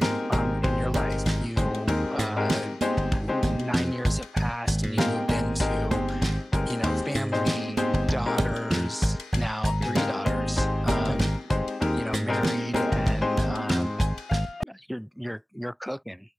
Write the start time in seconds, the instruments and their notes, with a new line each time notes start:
Already playing: slap bass G#2
0.01 grand piano G#3 C4 D#4 G4 A#4, snare, ride, high conga
0.32 slap bass G#1, grand piano G#3 C4 D#4 G4 A#4, kick, hi-hat pedal, ride, high conga
0.63 slap bass G#1, grand piano G#3 C4 D#4 G4 C5, kick, ride, muted conga
0.94 slap bass G1, grand piano G#3 C4 D#4 G4 A#4, kick, hi-hat pedal, ride, high conga
1.12 ride
1.25 slap bass G#1, snare, ride, muted conga
1.56 slap bass G1, grand piano G#3 C4 D#4 G4 C5, kick, hi-hat pedal, ride
1.74 ride
1.87 slap bass D#2, grand piano G#3 C4 D#4 G4 A#4, ride, muted conga
2.04 muted slap bass stroke
2.19 slap bass G#2, snare, hi-hat pedal, ride, muted conga
2.36 grand piano G#3 C4 D#4 G4 A#4
2.50 snare, ride, high conga
2.81 grand piano G#3 C4 D#4 G4 C5, hi-hat pedal, ride, high conga
2.97 slap bass G1, ride
3.12 slap bass G#1, kick, ride, muted conga
3.28 grand piano G#3 C4 D#4 G4 C5
3.43 slap bass G#1, kick, snare, hi-hat pedal, ride, high conga
3.59 ride
3.73 slap bass F2, snare, ride, muted conga
4.05 slap bass G#1, kick, hi-hat pedal, ride
4.22 ride
4.36 slap bass G#1, ride, muted conga
4.67 slap bass G#1, hi-hat pedal, ride, muted conga
4.83 slap bass G#2, ride
4.97 grand piano G#3 C4 D#4 G4 A#4 F5, snare, ride, high conga
5.15 grand piano G5
5.28 slap bass G#1, grand piano G#3 C4 D#4 G4 A#4 G#5, kick, hi-hat pedal, ride, high conga
5.60 slap bass G#1, grand piano G#3 C4 D#4 G4 A#4, kick, ride, muted conga
5.91 slap bass G1, grand piano G#3 C4 D#4 G4 C5, kick, hi-hat pedal, ride, high conga
6.08 ride
6.21 slap bass G#1, snare, ride, muted conga
6.52 slap bass G1, grand piano G#3 C4 D#4 G4 A#4, kick, hi-hat pedal, ride
6.70 ride
6.83 slap bass D#2, grand piano G#3 C4 D#4 G4 C5, ride, muted conga
7.01 muted slap bass stroke
7.15 slap bass G#2, hi-hat pedal, ride, muted conga
7.32 grand piano G#3 C4 D#4 G4 C5, snare
7.46 snare, ride, high conga
7.77 grand piano G#3 C4 D#4 G4 C5, hi-hat pedal, ride, high conga
7.94 slap bass G1, ride
8.08 slap bass G#1, kick, ride, muted conga
8.25 grand piano G#3 C4 D#4 G4 A#4
8.38 slap bass G#1, kick, hi-hat pedal, ride, high conga
8.56 ride
8.70 slap bass F2, snare, ride, muted conga
9.02 slap bass G#1, kick, hi-hat pedal, ride
9.20 ride
9.32 slap bass G#1, ride, muted conga
9.63 slap bass G#1, grand piano A#5, hi-hat pedal, ride, muted conga
9.81 slap bass G#2, grand piano G#5, snare, ride
9.95 grand piano G#3 C4 D#4 G4 A#4 F5, snare, ride, high conga
10.25 slap bass G#1, grand piano G#3 C4 D#4 G4 C5 D#5, kick, hi-hat pedal, ride, high conga
10.56 slap bass G#1, grand piano G#3 C4 D#4 G4 C5, kick, ride, muted conga
10.87 slap bass G1, grand piano G#3 C4 D#4 G4 A#4, kick, snare, hi-hat pedal, ride, high conga
11.05 ride
11.19 slap bass G#1, snare, ride, muted conga
11.50 slap bass G1, grand piano G#3 C4 D#4 G4 C5, kick, hi-hat pedal, ride
11.68 ride
11.80 slap bass D#2, grand piano G#3 C4 D#4 G4 A#4, ride, muted conga
11.99 muted slap bass stroke
12.13 slap bass G#2, snare, hi-hat pedal, ride, muted conga
12.28 grand piano G#3 C4 D#4 G4 A#4, snare
12.43 snare, ride, high conga
12.73 grand piano G#3 C4 D#4 G4 A#4, hi-hat pedal, ride, high conga
12.92 slap bass G1, ride
13.06 slap bass G#1, kick, ride, muted conga
13.21 grand piano G#3 C4 D#4 G4 C5
13.37 slap bass G#1, kick, snare, hi-hat pedal, ride, high conga
13.55 ride
13.69 slap bass F2, snare, ride, muted conga
13.98 slap bass G#1, grand piano G#5, kick, hi-hat pedal, ride
14.17 muted slap bass stroke, ride
14.29 slap bass G#1, grand piano F5, snare, muted conga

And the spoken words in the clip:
um, in your life. You uh, nine years have passed, and you moved into you know family, daughters, now three daughters. Um, yep. You know, married, and um, you're you're you're cooking.